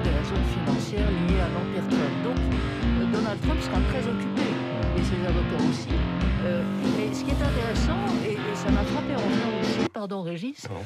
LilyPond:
<<
  \new Staff \with { instrumentName = "Overdriven electric guitar" } { \clef bass \time 4/4 \key g \dorian \tempo 4 = 97 <g, d g>8 <bes, f bes>8 <g, d>8 <f, c f>8 <g, d g>4 <f, c f>4 | <g, d g>8 <bes, f bes>8 <g, d>8 <f, c f>8 <g, d g>4 <f, c f>4 | <g, d g>8 <bes, f bes>8 <g, d>8 <f, c f>8 <g, d g>4 <f, c f>4 | <g, d g>8 <bes, f bes>8 <g, d>8 <f, c f>8 <c g c'>4 <d a d'>4 | }
  \new DrumStaff \with { instrumentName = "Drums" } \drummode { \time 4/4 <hho bd>8 bd8 <hho sn>8 bd8 <hho bd>4 <hho sn>8. bd16 | <hho bd>8 bd8 <hho sn>8 bd8 <hho bd>4 <hho sn>8. bd16 | <hho bd>8 bd8 <hho sn>8 bd8 <hho bd>4 <hho sn>8. bd16 | <hho bd>8 bd8 <hho sn>4 <bd sn>16 sn8 sn16 sn8 sn16 sn16 | }
>>